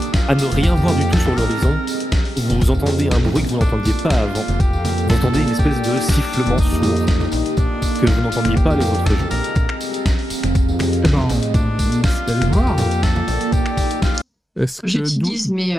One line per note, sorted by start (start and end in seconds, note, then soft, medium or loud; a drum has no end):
0.00 0.09 A#3 medium
0.00 0.15 D4 medium
0.00 0.09 F4 medium
0.00 0.09 A4 medium
0.00 0.09 D5 medium
0.00 closed hi-hat medium
0.00 tambourine soft
0.13 0.65 F4 medium
0.13 kick loud
0.13 snare loud
0.13 closed hi-hat medium
0.13 tambourine medium
0.38 0.85 A#3 medium
0.38 0.85 F4 medium
0.38 0.85 A4 medium
0.38 0.86 F5 medium
0.38 muted fingered electric bass stroke soft
0.38 open hi-hat loud
0.38 tambourine loud
0.52 0.78 F1 medium
0.52 closed hi-hat medium
0.52 tambourine soft
0.52 high conga medium
0.63 1.14 G4 medium
0.63 kick loud
0.63 closed hi-hat medium
0.63 tambourine medium
0.77 1.31 F2 medium
0.77 tambourine soft
0.87 0.96 A#3 medium
0.87 0.96 F4 medium
0.87 0.96 A4 medium
0.87 0.96 D5 loud
0.87 open hi-hat loud
0.87 tambourine medium
0.87 high conga medium
0.87 low conga medium
1.01 closed hi-hat medium
1.01 tambourine soft
1.12 1.39 A4 loud
1.12 kick loud
1.12 snare loud
1.12 closed hi-hat medium
1.12 tambourine medium
1.26 1.60 C4 medium
1.26 1.60 G4 medium
1.26 1.60 G#4 medium
1.26 1.60 D#5 loud
1.26 tambourine soft
1.26 high conga medium
1.26 low conga medium
1.37 1.46 A#1 medium
1.37 1.87 A#4 loud
1.37 open hi-hat loud
1.37 tambourine medium
1.37 low conga medium
1.51 closed hi-hat medium
1.51 tambourine soft
1.62 1.71 A#1 medium
1.62 1.97 C4 medium
1.62 1.97 G4 medium
1.62 1.97 G#4 medium
1.62 1.98 D#5 loud
1.62 kick loud
1.62 closed hi-hat soft
1.62 tambourine soft
1.87 open hi-hat loud
1.87 tambourine medium
2.00 2.07 C4 medium
2.00 2.08 G4 medium
2.00 2.08 G#4 medium
2.00 2.08 D#5 medium
2.00 closed hi-hat medium
2.00 tambourine soft
2.12 kick loud
2.12 snare loud
2.12 closed hi-hat medium
2.12 tambourine soft
2.25 open hi-hat medium
2.36 2.83 C4 medium
2.36 2.84 G4 medium
2.36 2.84 G#4 medium
2.36 2.84 F5 medium
2.36 muted fingered electric bass stroke soft
2.36 open hi-hat loud
2.36 tambourine medium
2.50 2.77 F1 medium
2.50 closed hi-hat medium
2.50 tambourine soft
2.50 high conga medium
2.61 kick loud
2.61 closed hi-hat medium
2.61 tambourine medium
2.75 3.30 F2 medium
2.75 tambourine soft
2.86 2.94 C4 medium
2.86 2.94 G4 medium
2.86 2.94 G#4 medium
2.86 2.95 D#5 loud
2.86 open hi-hat loud
2.86 tambourine medium
2.86 high conga medium
2.86 low conga medium
2.99 closed hi-hat medium
2.99 tambourine soft
3.11 kick loud
3.11 snare loud
3.11 closed hi-hat medium
3.11 tambourine medium
3.24 3.58 C4 loud
3.24 3.58 G4 medium
3.24 3.58 G#4 medium
3.24 3.58 D#5 loud
3.24 snare soft
3.24 tambourine soft
3.24 high conga medium
3.24 low conga medium
3.35 3.45 A#1 medium
3.35 open hi-hat loud
3.35 tambourine medium
3.35 low conga medium
3.49 closed hi-hat medium
3.49 tambourine soft
3.60 3.69 A#1 medium
3.60 3.95 A#3 medium
3.60 4.12 D4 medium
3.60 3.96 F4 medium
3.60 3.96 A4 medium
3.60 3.96 D5 loud
3.60 kick loud
3.60 closed hi-hat soft
3.60 tambourine medium
3.85 kick medium
3.85 open hi-hat loud
3.85 tambourine medium
3.98 4.06 A#3 medium
3.98 4.06 F4 medium
3.98 4.06 A4 medium
3.98 4.06 D5 medium
3.98 closed hi-hat medium
3.98 tambourine soft
4.10 4.61 F4 loud
4.10 kick loud
4.10 snare loud
4.10 closed hi-hat medium
4.10 tambourine soft
4.35 4.82 A#3 medium
4.35 4.82 F4 medium
4.35 4.82 A4 medium
4.35 4.82 F5 medium
4.35 muted fingered electric bass stroke soft
4.35 open hi-hat loud
4.35 tambourine medium
4.48 4.75 F1 medium
4.48 closed hi-hat medium
4.48 tambourine soft
4.48 high conga medium
4.60 5.09 G4 loud
4.60 kick loud
4.60 closed hi-hat soft
4.60 tambourine soft
4.73 5.28 F2 medium
4.73 tambourine soft
4.84 4.92 A#3 loud
4.84 4.93 F4 medium
4.84 4.93 A4 medium
4.84 4.93 D5 loud
4.84 open hi-hat loud
4.84 tambourine medium
4.84 high conga medium
4.84 low conga medium
4.98 closed hi-hat medium
4.98 tambourine soft
5.09 5.56 A4 loud
5.09 kick loud
5.09 snare loud
5.09 closed hi-hat soft
5.09 tambourine soft
5.22 5.56 A#3 medium
5.22 5.56 F4 medium
5.22 5.57 A4 medium
5.22 5.57 D5 loud
5.22 tambourine soft
5.22 high conga medium
5.22 low conga medium
5.34 5.43 A#1 medium
5.34 open hi-hat loud
5.34 tambourine medium
5.34 low conga medium
5.47 closed hi-hat medium
5.47 tambourine soft
5.58 5.68 A#1 medium
5.58 5.94 A#3 medium
5.58 5.94 D#4 medium
5.58 6.11 G4 loud
5.58 5.94 G4 medium
5.58 5.94 D5 loud
5.58 kick loud
5.58 closed hi-hat soft
5.58 tambourine soft
5.71 tambourine soft
5.84 open hi-hat loud
5.84 tambourine medium
5.96 6.04 A#3 medium
5.96 6.04 D#4 medium
5.96 6.04 G4 medium
5.96 6.05 D5 medium
5.96 closed hi-hat medium
5.96 tambourine soft
6.08 6.59 D4 medium
6.08 kick loud
6.08 snare loud
6.08 closed hi-hat soft
6.08 tambourine soft
6.22 open hi-hat medium
6.33 6.80 A#3 medium
6.33 6.80 D#4 medium
6.33 6.81 G4 medium
6.33 6.81 D#5 medium
6.33 muted fingered electric bass stroke soft
6.33 open hi-hat loud
6.33 tambourine medium
6.46 6.73 F1 medium
6.46 closed hi-hat medium
6.46 tambourine soft
6.46 high conga medium
6.58 7.29 D#4 medium
6.58 kick loud
6.58 closed hi-hat soft
6.58 tambourine medium
6.71 7.26 F2 medium
6.71 tambourine soft
6.82 6.94 A#3 medium
6.82 6.94 D#4 medium
6.82 6.94 G4 medium
6.82 6.94 D5 medium
6.82 open hi-hat loud
6.82 tambourine medium
6.82 high conga medium
6.82 low conga medium
6.95 7.17 A#3 medium
6.95 7.18 D#4 medium
6.95 7.18 G4 medium
6.95 7.18 D#5 medium
6.95 closed hi-hat medium
6.95 tambourine soft
7.07 kick loud
7.07 snare loud
7.07 closed hi-hat soft
7.07 tambourine soft
7.20 7.55 A#3 medium
7.20 7.55 D#4 medium
7.20 7.55 G4 medium
7.20 7.55 D#5 medium
7.20 snare soft
7.20 tambourine soft
7.20 high conga medium
7.20 low conga medium
7.32 7.41 A#1 medium
7.32 open hi-hat loud
7.32 tambourine medium
7.32 low conga medium
7.45 closed hi-hat medium
7.45 tambourine soft
7.57 7.66 A#1 medium
7.57 7.92 A#3 medium
7.57 8.08 D4 medium
7.57 7.92 F4 medium
7.57 7.92 A4 medium
7.57 7.92 D5 medium
7.57 kick loud
7.57 closed hi-hat soft
7.57 tambourine soft
7.82 kick medium
7.82 open hi-hat medium
7.82 tambourine medium
7.94 8.02 A#3 medium
7.94 8.02 F4 medium
7.94 8.02 A4 medium
7.94 8.03 D5 medium
7.94 closed hi-hat medium
7.94 tambourine soft
8.06 8.58 F4 medium
8.06 kick loud
8.06 snare loud
8.06 closed hi-hat soft
8.06 tambourine soft
8.31 8.78 A#3 medium
8.31 8.79 F4 medium
8.31 8.79 A4 medium
8.31 8.79 F5 loud
8.31 muted fingered electric bass stroke soft
8.31 open hi-hat loud
8.31 tambourine medium
8.45 8.71 F1 medium
8.45 finger snap medium
8.45 closed hi-hat medium
8.45 tambourine soft
8.45 high conga medium
8.56 9.07 G4 medium
8.56 kick loud
8.56 closed hi-hat soft
8.56 tambourine soft
8.70 9.24 F2 medium
8.70 tambourine soft
8.80 8.89 A#3 medium
8.80 8.89 F4 medium
8.80 8.89 A4 medium
8.80 8.90 D5 loud
8.80 open hi-hat loud
8.80 tambourine medium
8.80 high conga medium
8.80 low conga medium
8.94 closed hi-hat medium
8.94 tambourine soft
9.05 9.30 A4 medium
9.05 kick loud
9.05 snare loud
9.05 closed hi-hat soft
9.05 tambourine soft
9.19 9.53 C4 loud
9.19 9.53 G4 medium
9.19 9.53 G#4 medium
9.19 9.53 D#5 loud
9.19 tambourine soft
9.19 high conga medium
9.19 low conga medium
9.30 9.40 A#1 medium
9.30 9.77 A#4 loud
9.30 open hi-hat loud
9.30 tambourine medium
9.30 low conga medium
9.44 closed hi-hat medium
9.44 tambourine soft
9.55 9.64 A#1 medium
9.55 9.90 C4 medium
9.55 9.91 G4 medium
9.55 9.91 G#4 medium
9.55 9.91 D#5 loud
9.55 kick loud
9.55 closed hi-hat soft
9.55 tambourine soft
9.69 finger snap medium
9.81 open hi-hat medium
9.81 tambourine medium
9.93 10.01 C4 medium
9.93 10.01 G4 medium
9.93 10.01 G#4 medium
9.93 10.01 D#5 medium
9.93 closed hi-hat medium
9.93 tambourine soft
10.06 kick loud
10.06 snare loud
10.06 closed hi-hat soft
10.06 tambourine medium
10.19 open hi-hat medium
10.30 10.77 C4 medium
10.30 10.77 G4 medium
10.30 10.77 G#4 medium
10.30 10.77 F5 loud
10.30 muted fingered electric bass stroke soft
10.30 open hi-hat loud
10.30 tambourine medium
10.43 10.70 F1 medium
10.43 finger snap medium
10.43 closed hi-hat medium
10.43 tambourine soft
10.43 high conga medium
10.55 kick loud
10.55 closed hi-hat medium
10.55 tambourine medium
10.69 11.23 F2 medium
10.69 tambourine soft
10.79 10.87 C4 medium
10.79 10.88 G4 medium
10.79 10.88 G#4 medium
10.79 10.88 D#5 loud
10.79 finger snap medium
10.79 open hi-hat loud
10.79 tambourine medium
10.79 high conga medium
10.79 low conga medium
10.93 closed hi-hat medium
10.93 tambourine soft
11.05 kick loud
11.05 snare loud
11.05 closed hi-hat medium
11.05 tambourine medium
11.17 11.51 C4 medium
11.17 11.51 G4 medium
11.17 11.52 G#4 medium
11.17 11.52 D#5 loud
11.17 snare soft
11.17 tambourine soft
11.17 high conga medium
11.17 low conga medium
11.29 11.38 A#1 medium
11.29 open hi-hat medium
11.29 tambourine medium
11.29 low conga medium
11.43 closed hi-hat medium
11.43 tambourine soft
11.54 11.63 A#1 medium
11.54 11.89 A#3 medium
11.54 12.00 D4 medium
11.54 11.89 F4 medium
11.54 11.89 A4 medium
11.54 11.89 D5 medium
11.54 kick loud
11.54 closed hi-hat medium
11.54 tambourine soft
11.79 kick medium
11.79 open hi-hat medium
11.79 tambourine medium
11.92 11.99 A#3 medium
11.92 11.99 F4 medium
11.92 12.00 A4 medium
11.92 12.00 D5 medium
11.92 closed hi-hat medium
11.92 tambourine soft
12.04 12.54 F4 medium
12.04 kick loud
12.04 snare loud
12.04 closed hi-hat medium
12.04 tambourine medium
12.28 12.75 A#3 medium
12.28 12.75 F4 medium
12.28 12.76 A4 medium
12.28 12.76 F5 loud
12.28 muted fingered electric bass stroke soft
12.28 open hi-hat loud
12.28 tambourine loud
12.41 12.68 F1 medium
12.41 finger snap medium
12.41 closed hi-hat medium
12.41 tambourine soft
12.41 high conga medium
12.53 13.04 G4 loud
12.53 kick loud
12.53 closed hi-hat medium
12.53 tambourine soft
12.66 13.21 F2 medium
12.66 tambourine soft
12.78 12.86 A#3 medium
12.78 12.86 F4 medium
12.78 12.86 A4 medium
12.78 12.86 D5 loud
12.78 open hi-hat medium
12.78 tambourine medium
12.78 high conga medium
12.78 low conga medium
12.91 closed hi-hat medium
12.91 tambourine soft
13.03 13.54 A4 loud
13.03 kick loud
13.03 snare loud
13.03 closed hi-hat medium
13.03 tambourine soft
13.16 13.50 A#3 loud
13.16 13.50 F4 medium
13.16 13.50 A4 medium
13.16 13.50 D5 loud
13.16 tambourine soft
13.16 high conga medium
13.16 low conga medium
13.28 13.36 A#1 medium
13.28 open hi-hat loud
13.28 tambourine medium
13.28 low conga medium
13.41 closed hi-hat medium
13.41 tambourine soft
13.52 13.61 A#1 medium
13.52 13.87 A#3 medium
13.52 13.87 D#4 medium
13.52 14.02 G4 loud
13.52 13.88 G4 medium
13.52 13.88 D5 loud
13.52 kick loud
13.52 closed hi-hat medium
13.52 tambourine medium
13.66 finger snap medium
13.66 tambourine soft
13.77 kick medium
13.77 open hi-hat medium
13.77 tambourine medium
13.77 high conga medium
13.90 13.97 A#3 medium
13.90 13.98 D#4 medium
13.90 13.98 G4 medium
13.90 13.98 D5 medium
13.90 closed hi-hat medium
13.90 tambourine soft
14.02 14.22 F4 medium
14.02 kick loud
14.02 snare loud
14.02 closed hi-hat medium
14.02 tambourine soft
14.14 open hi-hat medium
14.14 tambourine soft